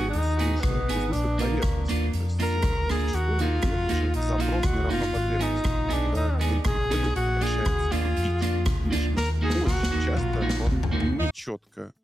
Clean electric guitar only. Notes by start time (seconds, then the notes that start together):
0.39 B3 D#4 G#4
0.89 B3 D#4 G#4
1.38 A#3 D4 F4
1.88 A#3 D4 F4
2.39 A#3 D4 F4
2.63 muted clean electric guitar stroke
2.89 A#3 D4 F4
3.40 A#3 D#4 F#4
3.89 A#3 D#4 F#4
4.38 A#3 D#4 F#4
4.89 A#3 D#4 F#4
5.39 B3 D#4 G#4
5.89 B3 D#4 G#4
6.40 B3 D#4 G#4
6.65 muted clean electric guitar stroke
6.91 B3 D#4 G#4
7.41 A#3 D4 F4
7.91 A#3 D4 F4
8.41 A#3 D4 F4
8.91 A#3 D4 F4
9.41 A#3 D#4 F#4
9.91 A#3 D#4 F#4
10.41 A#3 D#4 F#4
10.66 muted clean electric guitar stroke
10.91 A#3 D#4 F#4